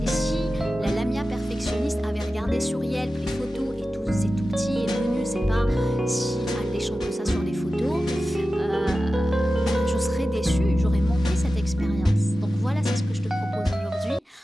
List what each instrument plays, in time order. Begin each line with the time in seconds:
Already playing: upright bass F1, tine electric piano D#3 F3 A3 C4 A4 D#5
0.06 tine electric piano C5, snare, hi-hat pedal
0.13 tine electric piano D#4
0.59 upright bass A1, tine electric piano E5
0.65 tine electric piano G#4
0.82 upright bass A#1, tine electric piano G#3 A#3 C#4, brush sweep, snare
0.87 tine electric piano E4
1.66 upright bass D2, tine electric piano D#5, snare, hi-hat pedal
1.72 tine electric piano G#4
2.19 snare
2.41 tine electric piano G3
2.45 upright bass D#2, tine electric piano A#3 C#4 C#5, brush sweep
2.52 tine electric piano D#4 G4
3.26 upright bass G1, tine electric piano G4, snare, hi-hat pedal
3.54 tine electric piano A#4
3.82 tine electric piano C#5
4.06 upright bass G#1, tine electric piano F#3 G#3 B3 D#4, brush sweep
4.53 tine electric piano C#5
4.76 tine electric piano A#4
4.87 snare, hi-hat pedal
4.95 tine electric piano B4
5.17 tine electric piano D#4
5.36 tine electric piano F#4
5.42 upright bass F#1
5.56 tine electric piano A#4
5.67 upright bass B1, tine electric piano B3 C#4 D#4, brush sweep
5.77 tine electric piano B4
5.99 tine electric piano F#4
6.21 tine electric piano B4
6.47 tine electric piano A#4, snare, hi-hat pedal
6.76 tine electric piano G#4
7.00 tine electric piano F#4, muted upright bass stroke, snare
7.25 upright bass D#2, tine electric piano F#3 A#3 C#4, brush sweep, snare
7.30 tine electric piano F4
7.73 tine electric piano G#4
7.94 tine electric piano F4
8.07 snare, hi-hat pedal
8.16 tine electric piano F#4
8.35 tine electric piano G4
8.53 tine electric piano G#4
8.74 tine electric piano A#4
8.86 upright bass D2, tine electric piano F#3 A3 C4 E4, brush sweep, snare
8.95 tine electric piano A4
9.14 tine electric piano B4
9.33 tine electric piano C5
9.56 tine electric piano A#4
9.66 snare, hi-hat pedal
9.75 tine electric piano B4
10.46 upright bass C#2, tine electric piano E3 F#3 B3 D#4, brush sweep
11.25 snare, hi-hat pedal
11.78 tine electric piano G#3 C#4 E4
12.05 upright bass G#2, brush sweep, snare
12.85 snare, hi-hat pedal
13.31 tine electric piano F#5
13.53 tine electric piano D#5
13.65 upright bass F#2, brush sweep, snare
13.73 tine electric piano E5
13.92 tine electric piano D#5
14.10 tine electric piano C#5